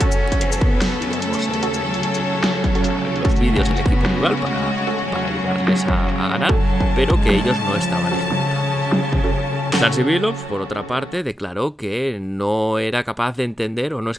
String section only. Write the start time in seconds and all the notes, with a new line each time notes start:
Already playing: C#3 C#4
0.01 A4
3.25 F#4
6.49 A5
9.73 C#3 A3 F#4